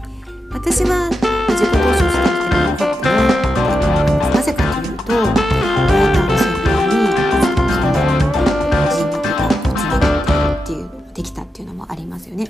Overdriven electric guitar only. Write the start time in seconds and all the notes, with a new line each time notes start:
1.73 C4 F4 A4
2.00 muted overdriven electric guitar stroke
2.14 C4 F4 B4
2.40 muted overdriven electric guitar stroke
2.51 C4 F4 A4
2.66 muted overdriven electric guitar stroke
2.92 muted overdriven electric guitar stroke
3.03 C4 F4 A4
3.18 muted overdriven electric guitar stroke
3.30 muted overdriven electric guitar stroke
3.44 muted overdriven electric guitar stroke
3.56 C4 F4 A4
3.69 muted overdriven electric guitar stroke
3.80 C4 F4 A4
4.07 muted overdriven electric guitar stroke
4.20 C4 F4 A4
4.47 muted overdriven electric guitar stroke
4.58 C4 F4 B4
4.73 muted overdriven electric guitar stroke
4.99 muted overdriven electric guitar stroke
5.09 C4 F4 A4
5.24 muted overdriven electric guitar stroke
5.50 muted overdriven electric guitar stroke
5.61 C4 F4 A4
5.76 muted overdriven electric guitar stroke
5.87 C4 F4 A4
6.13 muted overdriven electric guitar stroke
6.28 C4 F4 B4
6.54 muted overdriven electric guitar stroke
6.65 C4 F4 A4
6.79 muted overdriven electric guitar stroke
7.06 muted overdriven electric guitar stroke
7.16 C4 F4 A4
7.31 muted overdriven electric guitar stroke
7.43 muted overdriven electric guitar stroke
7.58 muted overdriven electric guitar stroke
7.69 C4 F4 A4
7.83 muted overdriven electric guitar stroke
7.95 C4 F4 A4
8.21 muted overdriven electric guitar stroke
8.34 C4 F4 A4
8.60 muted overdriven electric guitar stroke
8.72 C4 F4 B4
8.87 muted overdriven electric guitar stroke
9.14 muted overdriven electric guitar stroke
9.25 C4 F4 A4
9.39 muted overdriven electric guitar stroke
9.65 muted overdriven electric guitar stroke
9.76 C4 F4 A4
9.90 muted overdriven electric guitar stroke
10.02 C4 F4 A4
10.27 C4 F4 A4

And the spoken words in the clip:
私は、自己投資をしてきてもよかったなって思ってます。なぜかというとライターの先輩にいつでも相談ができる人脈がこうつながっているっていうできたっていうのもありますよね。